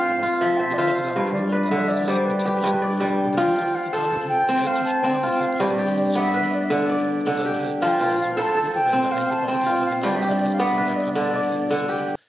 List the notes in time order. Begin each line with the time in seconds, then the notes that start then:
Already playing: F3 C4 D4 F4 G4 A4 C5 F5
0.23 F4
0.40 F3 E5
0.57 C5 E5 G5
0.74 D5 E5
0.78 F4 C5
0.94 F5
1.14 G2 F5
1.32 D5
1.51 B4 D5
1.69 D3 E5
1.88 D5
2.07 G3 C5 D5
2.25 B4
2.45 G4
2.64 G2
2.82 D5
3.00 G3 D5
3.37 F3 F4 G5, shaker
3.56 F4
3.65 shaker
3.75 F5
3.93 A4 C5 A5, shaker
4.12 A4
4.21 shaker
4.29 G5, shaker
4.48 C4, shaker
4.67 C5 F5
4.75 shaker
4.85 A5
5.03 C4 G5, shaker
5.23 F4
5.32 shaker
5.41 F5
5.60 G2 G4 D5, shaker
5.78 G4
5.87 shaker
5.97 D5, shaker
6.15 B3 D5 E5, shaker
6.34 B4
6.43 shaker
6.52 D5, shaker
6.63 E5
6.70 D3 D5, shaker
6.89 D5
6.98 shaker
7.26 D3, shaker
7.45 G4
7.54 shaker
7.82 F3 F4 A5, shaker
7.87 G5
8.01 F4
8.09 shaker
8.18 F5, shaker
8.37 A4 C5 B5, shaker
8.42 A5
8.55 A4
8.64 shaker
8.74 G5, shaker
8.92 C4, shaker
9.11 C5 F5
9.20 shaker
9.30 A5
9.48 C4 G5, shaker
9.66 F4
9.75 shaker
9.85 F5
10.03 G2 G4 D5, shaker
10.16 E5
10.22 G4
10.29 D5, shaker
10.40 D5, shaker
10.50 F5, shaker
10.59 B3 D5 E5 G5, shaker
10.78 B4
10.87 shaker
10.96 D5
11.06 shaker
11.15 D3 D5, shaker
11.34 D5
11.43 shaker
11.61 shaker
11.70 D3, shaker
11.80 shaker
11.89 G4, shaker
11.98 shaker
12.07 shaker